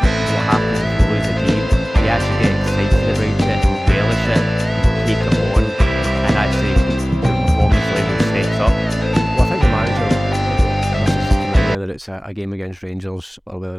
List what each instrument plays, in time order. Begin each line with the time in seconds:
0.00 picked electric bass A1, steel-string acoustic guitar A2 E3 A3 C4 A4 B4, clean electric guitar B3, upright piano E4 A4, harmonium B4, kick, crash, shaker
0.04 clean electric guitar E4, harmonium A4, upright piano B4, lead electric guitar E5
0.25 picked electric bass A1, steel-string acoustic guitar A3 C4 A4, ride, shaker
0.39 lead electric guitar D5, shaker
0.50 picked electric bass A1, steel-string acoustic guitar A2 E3 A3 C4 A4 B4, upright piano E4 A4 B4, snare, ride, shaker
0.73 steel-string acoustic guitar A3 C4 A4 B4, lead electric guitar E5, ride, shaker
0.84 steel-string acoustic guitar A3 C4 A4 B4
0.99 picked electric bass A1, upright piano E4 A4 B4, kick, ride, shaker
1.09 steel-string acoustic guitar A3 C4 A4 B4
1.20 steel-string acoustic guitar A3 C4 A4 B4, shaker
1.24 ride
1.37 lead electric guitar C5
1.45 steel-string acoustic guitar A2 E3 A3 C4 A4 B4, upright piano E4, snare, ride, shaker
1.49 upright piano A4 B4
1.56 steel-string acoustic guitar A3 C4 A4 B4
1.69 picked electric bass A1, steel-string acoustic guitar A3 C4 A4 B4, lead electric guitar C5, kick, ride, shaker
1.84 shaker
1.94 picked electric bass G1, clean electric guitar G2 D3 C4, steel-string acoustic guitar G3 D4 G4 C5, upright piano C4 D4 G4 C5, harmonium D4 G4 C5, lead electric guitar D5, kick, ride, shaker
2.16 picked electric bass G1, steel-string acoustic guitar G3 D4 G4 C5, ride, shaker
2.31 lead electric guitar D5, shaker
2.41 picked electric bass G1, steel-string acoustic guitar G3 D4 G4 C5, upright piano C4 D4 G4 C5, snare, ride, shaker
2.65 steel-string acoustic guitar G3 D4 G4 C5, lead electric guitar C5, ride, shaker
2.78 steel-string acoustic guitar D4 G4 C5
2.91 picked electric bass G1, upright piano C4 D4 G4 C5, kick, ride, shaker
3.03 steel-string acoustic guitar D4 G4 C5
3.15 steel-string acoustic guitar G3 D4 G4 C5, ride, shaker
3.39 steel-string acoustic guitar G3 D4 G4 C5, upright piano C4 D4 G4 C5, lead electric guitar G5, snare, ride, shaker
3.51 steel-string acoustic guitar D4 G4 C5
3.62 picked electric bass G2, steel-string acoustic guitar G3 D4 G4 C5, kick, ride, shaker
3.75 shaker
3.87 picked electric bass A1, steel-string acoustic guitar A2 E3 A3 C4 A4 B4, clean electric guitar B3 E4, upright piano E4 A4 B4, harmonium A4 B4, lead electric guitar E5, kick, ride, shaker
4.11 picked electric bass A1, steel-string acoustic guitar A3 B4, ride, shaker
4.24 lead electric guitar D5, shaker
4.35 picked electric bass A1, steel-string acoustic guitar A2 E3 A3 C4 A4 B4, upright piano E4 A4 B4, snare, ride, shaker
4.59 steel-string acoustic guitar A3 C4 A4 B4, lead electric guitar E5, ride, shaker
4.71 steel-string acoustic guitar A3 C4 A4 B4
4.83 picked electric bass A1, upright piano E4 A4 B4, kick, ride, shaker
4.95 steel-string acoustic guitar A3 C4 A4 B4
5.06 steel-string acoustic guitar A3 C4 A4 B4, ride, shaker
5.20 lead electric guitar C5
5.30 steel-string acoustic guitar A2 E3 A3 C4 A4 B4, upright piano E4 A4 B4, snare, ride, shaker
5.42 steel-string acoustic guitar A3 C4 A4 B4
5.54 picked electric bass A2, steel-string acoustic guitar A3 C4 A4 B4, lead electric guitar C5, kick, ride, shaker
5.68 shaker
5.79 picked electric bass C2, steel-string acoustic guitar C3 E3 G3 C4 E4 C5, upright piano C4 E4 G4 C5, harmonium E4 G4 C5, clean electric guitar G4, lead electric guitar E5, kick, ride, shaker
6.02 picked electric bass C2, steel-string acoustic guitar G3 C4 E4 C5, ride, shaker
6.16 lead electric guitar E5, shaker
6.26 picked electric bass C2, steel-string acoustic guitar C3 E3 G3 C4 E4 C5, upright piano C4 E4 G4 C5, snare, ride, shaker
6.50 steel-string acoustic guitar G3 C4 E4 C5, lead electric guitar C5, ride, shaker
6.62 steel-string acoustic guitar G3 C4 E4 C5, shaker
6.74 picked electric bass C2, upright piano C4 E4 G4 C5, kick, snare, shaker
6.86 steel-string acoustic guitar G3 C4 E4 C5, snare
6.98 steel-string acoustic guitar G3 C4 E4 C5, shaker
7.12 high tom, shaker
7.21 picked electric bass B1, steel-string acoustic guitar C3 E3 G3 C4 E4 C5, upright piano C4 E4 G4 C5, mid tom, shaker
7.25 lead electric guitar G5
7.34 steel-string acoustic guitar G3 C4 E4 C5
7.47 picked electric bass A1, steel-string acoustic guitar G3 C4 E4 C5, floor tom, shaker
7.60 floor tom, shaker
7.70 picked electric bass A1, steel-string acoustic guitar A2 E3 A3 C4 A4 B4, clean electric guitar B3 E4, upright piano E4 A4 B4, harmonium A4 B4, lead electric guitar E5, kick, crash, shaker
7.94 picked electric bass A1, steel-string acoustic guitar A3 C4 A4 B4, ride, shaker
8.08 lead electric guitar D5, shaker
8.18 picked electric bass A1, steel-string acoustic guitar A2 E3 A3 C4 A4 B4, upright piano E4 A4 B4, snare, ride, shaker
8.42 steel-string acoustic guitar A3 C4 A4 B4, lead electric guitar E5, ride, shaker
8.54 steel-string acoustic guitar A3 C4 A4 B4
8.67 picked electric bass A1, upright piano E4 A4 B4, kick, ride, shaker
8.78 steel-string acoustic guitar A3 C4 A4 B4
8.90 steel-string acoustic guitar A3 C4 A4 B4, lead electric guitar D5, ride, shaker
9.02 lead electric guitar C5
9.13 steel-string acoustic guitar A2 E3 A3 C4 A4 B4, upright piano E4 A4 B4, lead electric guitar A5, snare, ride, shaker
9.25 steel-string acoustic guitar A3 C4 A4 B4
9.36 picked electric bass A1, steel-string acoustic guitar A3 C4 A4 B4, kick, ride, shaker
9.51 shaker
9.60 picked electric bass G1, clean electric guitar G2 D3 C4, steel-string acoustic guitar G3 D4 G4 C5, upright piano C4 D4 G4 C5, harmonium C4 D4 G4, lead electric guitar G5, kick, ride, shaker
9.84 picked electric bass G1, steel-string acoustic guitar G3 D4 G4 C5, ride
9.98 lead electric guitar F5, shaker
10.09 picked electric bass G1, steel-string acoustic guitar G3 D4 G4 C5, upright piano C4 D4 G4 C5, snare, ride, shaker
10.33 steel-string acoustic guitar G3 D4 G4 C5, lead electric guitar G5, ride, shaker
10.46 steel-string acoustic guitar D4 G4 C5
10.58 picked electric bass G1, upright piano C4 D4 G4 B4, kick, ride, shaker
10.69 steel-string acoustic guitar D4 G4 C5
10.83 steel-string acoustic guitar G3 D4 G4 C5, ride, shaker
10.94 lead electric guitar E5
11.05 steel-string acoustic guitar G3 D4 G4 C5, upright piano C4 D4 G4 C5, lead electric guitar G5, snare, ride, shaker
11.18 steel-string acoustic guitar D4 G4 C5
11.30 picked electric bass G2, steel-string acoustic guitar G3 D4 G4 C5, kick, ride, shaker
11.42 shaker
11.54 picked electric bass A1, steel-string acoustic guitar A2 E3 A3 C4 A4 B4, clean electric guitar B3 E4, upright piano E4 A4 B4, harmonium A4 B4, lead electric guitar E5, kick, ride, shaker